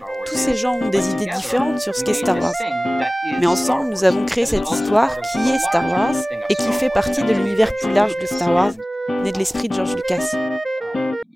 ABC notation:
X:1
M:4/4
L:1/8
Q:1/4=192
K:Gphr
V:1 name="Clarinet"
c2 c4 e2 | z2 d2 =B3 d | f f2 g2 g f d- | d2 z6 |
e f g g4 d- | d d6 B- | B c2 c4 B | =B6 z B |
[K:Cm] c e2 e c B c B |]
V:2 name="Clean electric guitar"
z2 [CEG] z2 [CEG] [CEG] z | z2 [=B,DG] z2 [B,DG] [B,DF] z | z2 [CFA] z2 [CFA] [CFA] z | z2 [=B,DG] z2 [B,DGd] [B,DGf] g |
z2 [CEG] z2 [CEG] [CEG] z | z2 [=B,DG] z2 [B,DG] [B,DF] z | z2 [CFA] z2 [CFA] [CFA] z | z2 [=B,DG] z2 [B,DG] [B,DG] z |
[K:Cm] z [CEG] [CEG] z3 [CEG] z |]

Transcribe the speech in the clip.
Tous ces gens ont des idées différentes sur ce qu'est Star Wars. Mais ensemble, nous avons créé cette histoire qui est Star Wars et qui fait partie de l'univers plus large de Star Wars, né de l'esprit de George Lucas.